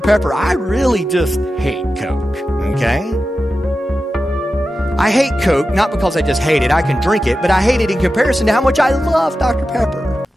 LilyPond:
<<
  \new Staff \with { instrumentName = "Soft synth lead" } { \time 4/4 \key bes \minor \tempo 4 = 117 bes'4 ges'4 ges'2 | aes'2 bes'4 des''4 | d''4 f''4 f''4 d''4 | f''4 aes''4 aes''4 bes'4 |
des''4 f''8. ees''16 des''8. f''16 ees''8 des''8 | }
  \new Staff \with { instrumentName = "Analog polysynth" } { \time 4/4 \key bes \minor <des' ges' bes' des''>1~ | <des' ges' bes' des''>1 | <f' aes' bes' d''>1~ | <f' aes' bes' d''>1 |
<ees' ges' bes' des''>1 | }
  \new Staff \with { instrumentName = "Analog synth pad" } { \time 4/4 \key bes \minor r1 | r1 | <d aes bes f'>1~ | <d aes bes f'>1 |
<des ges bes ees'>1 | }
  \new Staff \with { instrumentName = "Analog synth bass" } { \clef bass \time 4/4 \key bes \minor des,16 des,16 r16 des,16 r16 des,16 des,16 r8 des,16 des,16 r16 des,16 r16 c,16 r16 | des,16 des,16 r16 des,16 des,16 des16 des,16 r16 des,16 r16 des,16 des,16 des,16 r16 des,16 r16 | des,16 des,16 r16 des,16 r16 des,16 des,16 r8 des,16 des,16 r16 des,16 r16 bes,,16 r16 | des,16 des,16 r16 des,16 des,16 des16 des,16 r16 des,16 r16 des,16 des,16 des,16 r16 des,16 r16 |
des,16 des,16 r16 des,16 r16 des,16 des,16 r8 des,16 des,16 r16 des,16 r16 c,16 r16 | }
>>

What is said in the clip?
Pepper. I really just hate Coke, okay? I hate Coke, not because I just hate it, I can drink it, but I hate it in comparison to how much I love Dr. Pepper.